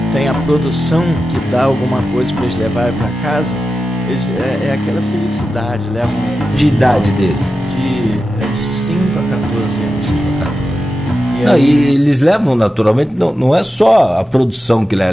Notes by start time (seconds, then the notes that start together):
Already playing: A1 A2 E3 A3
0.16 cajon slap
0.33 E1 E2 B2 E3, cajon slap
0.99 cajon slap
1.16 cajon bass
1.34 C#1 C#2 G#2 C#3, cajon bass
1.98 G1 G2 D3 G3, cajon bass
2.35 F#1 F#2 C#3 F#3, cajon slap
2.99 B1 B2 F#3 B3, cajon bass
3.38 cajon slap
4.02 cajon slap
4.37 C#1 C#2 G#2 C#3, cajon slap
5.03 cajon slap
5.39 C#1 C#2 G#2, cajon bass, cajon slap
6.03 B1 B2 F#3 B3, cajon bass
6.39 G#1 G#2 D#3 G#3, cajon slap
7.03 C#1 C#2 G#2 C#3, cajon bass
7.40 F#1 F#2 C#3 F#3, cajon bass
8.04 C#1 C#2 G#2, cajon slap
8.41 C#2 C#3 G#3 C#4, cajon slap
9.08 cajon slap
9.43 C#1 C#2 G#2 C#3, cajon bass
10.06 G1 G2 D3 G3, cajon bass
10.43 F#1 F#2 C#3 F#3, cajon slap
11.07 B1 B2 F#3 B3, cajon bass
11.46 cajon slap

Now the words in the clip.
tem a produção que dá alguma coisa para eles levarem para casa, eles, é, é, aquela felicidade. Levam, de idade deles? De, é de 5 a 14 anos. 5 a 14. E, não, aí, e eles levam naturalmente, não, não é só a produção que leva,